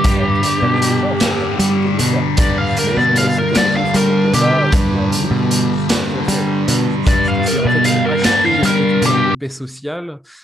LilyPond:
<<
  \new Staff \with { instrumentName = "Lead electric guitar" } { \time 6/8 \key g \major \tempo 4. = 51 g'2~ g'8 r8 | d''16 f''16 bes'16 d''16 f''16 bes'16 d''16 f''16 bes'8 g'8 | r2. | d''16 f''16 bes'16 d''16 f''16 bes'16 d''16 f''16 bes'8 g'8 | }
  \new Staff \with { instrumentName = "Distorted electric guitar" } { \clef bass \time 6/8 \key g \major <g, d g>4. <g, d g>4. | <g, d g>4. <g, d g>4. | <g, d g>4. <g, d g>4. | <g, d g>4. <g, d g>4. | }
  \new Staff \with { instrumentName = "Picked electric bass" } { \clef bass \time 6/8 \key g \major g,8 r16 b,8 r8. g8 b,16 r16 | g,8 r16 b,8 r8. g8 b,16 r16 | g,8 r16 b,8 r8. g8 b,16 r16 | g,8 r16 b,8 r8. g8 b,16 r16 | }
  \new DrumStaff \with { instrumentName = "Drums" } \drummode { \time 6/8 <hh bd>8 hh8 hh8 <hh sn>8 hh8 hh8 | <hh bd>8 hh8 hh8 <hh sn>8 hh8 hh8 | <hh bd>8 hh8 hh8 <hh sn>8 hh8 hh8 | <hh bd>8 hh8 hh8 <hh sn>8 hh8 hh8 | }
>>